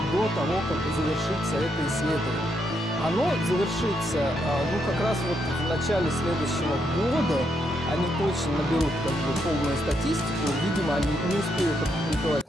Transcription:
0.00 0.21 A1 medium
0.00 0.48 A2 medium
0.00 0.22 E3 medium
0.00 0.21 A3 medium
0.00 0.23 B4 medium
0.22 0.48 A1 medium
0.22 0.49 E3 medium
0.22 0.50 A3 medium
0.22 0.51 C#5 medium
0.48 1.02 E1 medium
0.48 1.04 A2 medium
0.48 0.78 E3 medium
0.48 0.76 A3 medium
0.48 1.06 E5 medium
0.76 1.05 E3 medium
0.76 1.04 A3 medium
1.04 1.57 A1 medium
1.04 1.59 A2 medium
1.04 1.33 E3 medium
1.04 1.30 A3 medium
1.04 1.63 E5 medium
1.31 1.61 E3 medium
1.31 1.60 A3 medium
1.60 1.87 A1 medium
1.60 2.14 A2 medium
1.60 1.90 E3 medium
1.60 1.87 A3 medium
1.60 2.18 F#5 medium
1.88 2.15 C#2 medium
1.88 2.16 E3 medium
1.88 2.16 A3 medium
2.15 2.42 A1 medium
2.15 2.69 A2 loud
2.15 2.45 E3 medium
2.15 2.42 A3 loud
2.15 2.58 E5 loud
2.43 2.70 A1 medium
2.43 2.71 E3 medium
2.43 2.71 A3 medium
2.58 3.01 D5 loud
2.70 2.98 A1 medium
2.70 3.25 A2 medium
2.70 3.01 E3 medium
2.70 2.98 A3 medium
2.98 3.25 A1 medium
2.98 3.26 E3 soft
2.98 3.27 A3 medium
2.98 3.26 C#5 medium
3.26 3.53 A1 medium
3.26 3.79 A2 medium
3.26 3.55 E3 loud
3.26 3.52 A3 loud
3.26 3.53 B4 medium
3.53 3.81 A1 medium
3.53 3.81 E3 medium
3.53 3.81 A3 medium
3.53 4.06 C#5 medium
3.80 4.08 A1 medium
3.80 4.35 A2 medium
3.80 4.10 E3 medium
3.80 4.08 A3 medium
4.09 4.37 E1 medium
4.09 4.37 E3 medium
4.09 4.36 A3 medium
4.36 4.64 E1 medium
4.36 4.92 E2 medium
4.36 4.65 B2 medium
4.36 4.64 E3 loud
4.36 4.94 A5 loud
4.64 4.91 E1 medium
4.64 4.92 B2 medium
4.64 4.93 E3 medium
4.92 5.46 B1 medium
4.92 5.46 E2 medium
4.92 5.20 B2 medium
4.92 5.19 E3 medium
4.92 5.51 G5 medium
5.19 5.47 B2 medium
5.19 5.48 E3 medium
5.47 6.01 E1 medium
5.47 6.01 E2 medium
5.47 5.76 B2 medium
5.47 5.74 E3 medium
5.47 6.05 F#5 medium
5.74 6.03 B2 soft
5.74 6.04 E3 medium
6.03 6.30 E1 medium
6.03 6.57 E2 medium
6.03 6.31 B2 medium
6.03 6.30 E3 medium
6.03 6.57 E5 medium
6.30 6.58 G1 medium
6.30 6.58 B2 medium
6.30 6.59 E3 medium
6.58 6.86 E1 medium
6.58 7.12 E2 medium
6.58 6.86 B2 loud
6.58 6.85 E3 medium
6.62 7.18 E5 loud
6.85 7.13 E1 medium
6.85 7.13 B2 medium
6.85 7.14 E3 medium
7.13 7.41 E1 medium
7.13 7.69 E2 medium
7.13 7.43 B2 medium
7.13 7.42 E3 medium
7.13 8.23 B4 medium
7.41 7.68 E1 medium
7.41 7.70 B2 soft
7.41 7.71 E3 medium
7.70 7.97 E1 medium
7.70 8.25 E2 medium
7.70 7.99 B2 loud
7.70 7.97 E3 medium
7.98 8.24 E1 medium
7.98 8.26 B2 medium
7.98 8.28 E3 medium
8.26 8.52 E1 medium
8.26 8.80 E2 medium
8.26 8.55 B2 medium
8.26 8.53 E3 medium
8.54 8.80 B1 medium
8.54 8.81 B2 medium
8.54 8.82 E3 medium
8.81 9.07 A1 medium
8.81 9.36 A2 medium
8.81 9.10 E3 medium
8.81 9.09 A3 medium
8.81 9.10 B4 medium
8.81 kick loud
8.81 ride medium
9.08 9.35 A1 medium
9.08 9.37 E3 medium
9.08 9.38 A3 medium
9.08 9.38 C#5 medium
9.08 ride medium
9.35 9.89 E1 medium
9.35 9.91 A2 medium
9.35 9.65 E3 medium
9.35 9.63 A3 medium
9.35 9.92 E5 medium
9.35 snare medium
9.35 ride medium
9.64 9.92 E3 soft
9.64 9.92 A3 medium
9.64 ride medium
9.91 10.45 A1 medium
9.91 10.45 A2 medium
9.91 10.21 E3 medium
9.91 10.18 A3 medium
9.91 10.47 E5 medium
9.91 kick loud
9.91 ride medium
10.19 10.47 E3 medium
10.19 10.47 A3 medium
10.19 ride medium
10.34 snare soft
10.46 10.73 A1 medium
10.46 11.01 A2 medium
10.46 10.76 E3 medium
10.46 10.73 A3 medium
10.46 11.03 F#5 medium
10.46 snare loud
10.46 ride medium
10.74 11.01 C#2 medium
10.74 11.03 E3 medium
10.74 11.03 A3 medium
10.74 ride medium
11.02 11.28 A1 medium
11.02 11.57 A2 medium
11.02 11.31 E3 medium
11.02 11.28 A3 loud
11.02 11.44 E5 loud
11.02 kick loud
11.02 ride medium
11.29 11.56 A1 medium
11.29 11.58 E3 medium
11.29 11.58 A3 medium
11.29 ride medium
11.44 11.85 F#5 loud
11.57 11.84 A1 medium
11.57 12.12 A2 medium
11.57 11.87 E3 medium
11.57 11.84 A3 medium
11.57 snare medium
11.57 ride medium
11.85 12.13 A1 medium
11.85 12.14 E3 soft
11.85 12.14 A3 medium
11.85 12.14 G5 loud
11.85 kick medium
11.85 ride medium
12.12 12.40 A1 medium
12.12 12.41 A2 medium
12.12 12.41 E3 medium
12.12 12.40 A3 loud
12.12 12.41 F#5 medium
12.12 kick loud
12.12 ride medium

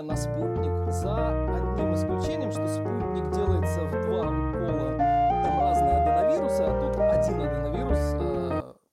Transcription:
0.10 0.53 A#1 medium
0.10 0.36 D3 medium
0.10 0.36 D4 medium
0.10 0.36 D5 medium
0.41 0.53 F3 medium
0.41 0.54 F4 medium
0.41 0.54 A4 medium
0.56 0.99 F2 medium
0.56 0.81 F3 medium
0.56 0.82 F4 medium
0.56 0.82 A4 medium
0.86 1.12 F3 medium
0.86 1.12 F4 medium
0.86 1.12 A4 medium
1.02 1.73 B1 medium
1.17 1.42 D#3 medium
1.17 1.42 D#4 medium
1.17 1.43 D#5 medium
1.48 1.60 F#3 medium
1.48 1.60 F#4 medium
1.48 1.61 A#4 medium
1.63 1.76 F#3 medium
1.63 1.76 F#4 medium
1.63 1.76 A#4 medium
1.78 2.07 F#2 medium
1.78 2.04 D#3 medium
1.78 2.04 D#4 medium
1.78 2.04 D#5 medium
2.09 2.23 F#2 medium
2.09 2.22 F#3 medium
2.09 2.22 F#4 medium
2.09 2.22 A#4 medium
2.24 2.95 G#2 medium
2.24 2.49 D#3 medium
2.24 2.49 D#4 medium
2.24 2.50 D#5 medium
2.55 2.80 D#3 medium
2.55 2.80 D#4 medium
2.55 2.80 D#5 medium
2.85 2.98 F#3 medium
2.85 2.98 F#4 medium
2.85 2.98 G#4 medium
3.00 3.43 D#2 medium
3.00 3.26 F#3 medium
3.00 3.26 F#4 medium
3.00 3.26 G#4 medium
3.31 3.56 F#3 medium
3.31 3.57 F#4 medium
3.31 3.57 G#4 medium
3.46 4.17 F2 medium
3.62 3.87 D#3 medium
3.62 3.87 D#4 medium
3.62 3.87 D#5 medium
3.92 4.05 A3 medium
3.92 4.05 A4 medium
3.92 4.05 C5 medium
4.07 4.20 A3 medium
4.07 4.20 A4 medium
4.07 4.20 C5 medium
4.22 4.51 C2 medium
4.22 4.48 D#3 medium
4.22 4.48 D#4 medium
4.22 4.48 D#5 medium
4.53 4.67 C2 medium
4.53 4.66 A3 medium
4.53 4.66 A4 medium
4.53 4.66 C5 medium
4.68 5.39 A#1 medium
4.68 4.93 D#3 medium
4.68 4.94 D#4 medium
4.68 4.94 D#5 medium
4.99 5.24 D3 medium
4.99 5.24 D4 medium
4.99 5.24 D5 medium
4.99 5.31 F5 medium
5.30 5.42 F3 medium
5.30 5.43 F4 medium
5.30 5.43 G#4 medium
5.30 5.61 G5 medium
5.44 5.87 D2 medium
5.44 5.70 D3 medium
5.44 5.70 D4 medium
5.44 5.70 D5 medium
5.60 6.23 F5 medium
5.75 6.01 F3 medium
5.75 6.01 F4 medium
5.75 6.01 G#4 medium
5.90 6.62 D#2 medium
6.06 6.31 D#3 medium
6.06 6.31 D#4 medium
6.06 6.31 D#5 medium
6.21 6.38 D#5 medium
6.36 6.61 G3 medium
6.36 6.62 G4 medium
6.36 6.62 A#4 medium
6.36 6.69 C#5 medium
6.66 7.10 A#1 medium
6.66 6.92 G3 medium
6.66 6.92 G4 medium
6.66 6.92 A#4 medium
6.66 6.98 C5 medium
6.97 7.22 G3 medium
6.97 7.22 G4 medium
6.97 7.23 A#4 medium
6.97 7.27 D#5 medium
7.12 7.84 A#1 medium
7.28 7.40 F3 medium
7.28 7.41 F4 medium
7.28 7.41 G#4 medium
7.43 7.68 D3 medium
7.43 7.69 D4 medium
7.43 7.69 D5 medium
7.74 7.87 F3 medium
7.74 7.87 F4 medium
7.74 7.87 G#4 medium
7.89 8.32 D2 medium
7.89 8.15 D3 medium
7.89 8.15 D4 medium
7.89 8.15 D5 medium
8.20 8.45 F3 medium
8.20 8.45 F4 medium
8.20 8.45 G#4 medium
8.34 8.61 F2 medium
8.51 8.61 D#3 medium
8.51 8.61 D#4 medium
8.51 8.61 D#5 medium

